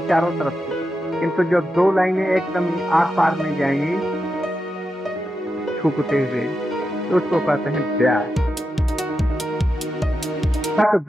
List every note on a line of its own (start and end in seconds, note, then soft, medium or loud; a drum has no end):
0.00 1.71 E3 medium
0.00 1.71 E4 medium
0.00 1.71 G#4 medium
0.00 1.71 C#5 medium
0.09 0.16 D#5 medium
0.19 0.27 G#4 medium
0.30 0.37 G#4 medium
0.50 0.58 G#4 medium
0.61 0.68 G#4 medium
0.71 0.78 B4 medium
0.81 0.89 G#4 medium
0.92 0.99 G#4 medium
1.02 1.09 G#4 medium
1.12 1.66 A#4 medium
1.74 5.02 F#3 medium
1.74 8.32 F#4 medium
1.74 1.82 A#4 medium
1.74 5.02 A#4 medium
1.74 5.02 D#5 medium
1.85 1.92 D#4 medium
1.95 2.03 D#4 medium
2.16 2.23 D#4 medium
2.26 2.34 D#4 medium
2.36 2.44 F#4 medium
2.47 2.54 D#4 medium
2.57 2.65 D#4 medium
2.67 2.75 D#4 medium
2.78 3.32 A#4 medium
3.40 3.47 D#5 medium
3.50 3.58 D#4 medium
3.61 3.68 D#4 medium
3.81 3.89 D#4 medium
3.92 3.99 D#4 medium
4.02 4.09 A#4 medium
4.12 4.20 D#4 medium
4.23 4.30 D#4 medium
4.33 4.41 D#4 medium
4.43 4.97 D#5 medium
5.05 8.33 G#3 medium
5.05 8.33 D#4 medium
5.05 8.33 B4 medium
5.05 5.13 D#5 medium
5.16 5.23 G#4 medium
5.26 5.34 G#4 medium
5.47 5.54 G#4 medium
5.57 5.65 G#4 medium
5.67 5.75 B4 medium
5.78 5.85 G#4 medium
5.88 5.96 G#4 medium
5.99 6.06 G#4 medium
6.09 6.63 D#5 medium
6.71 6.78 A#4 medium
6.81 6.89 D#4 medium
6.92 6.99 D#4 medium
7.12 7.20 D#4 medium
7.23 7.30 D#4 medium
7.33 7.40 D#4 medium
7.43 7.51 D#4 medium
7.53 7.61 D#4 medium
7.53 swell medium
7.64 7.71 D#4 medium
7.74 8.28 D#4 medium
8.36 10.82 D#3 medium
8.36 10.82 D#4 medium
8.36 10.82 F#4 medium
8.36 8.44 A#4 medium
8.36 10.82 A#4 medium
8.36 kick medium
8.36 riser medium
8.47 8.54 D#4 medium
8.57 8.65 D#4 medium
8.57 closed hi-hat medium
8.78 8.85 D#4 medium
8.78 kick medium
8.88 8.96 D#4 medium
8.88 closed hi-hat soft
8.98 9.06 F#4 medium
8.98 closed hi-hat medium
9.09 9.16 D#4 medium
9.19 9.27 D#4 medium
9.19 kick medium
9.30 9.37 D#4 medium
9.40 9.94 A#4 medium
9.40 closed hi-hat medium
9.61 kick medium
9.81 closed hi-hat medium
10.02 10.10 D#5 medium
10.02 kick medium
10.13 10.20 D#4 medium
10.23 10.30 D#4 medium
10.23 closed hi-hat medium
10.43 10.51 D#4 medium
10.43 kick medium
10.54 10.61 D#4 medium
10.54 closed hi-hat soft
10.64 10.72 A#4 medium
10.64 closed hi-hat medium
10.75 10.82 D#4 medium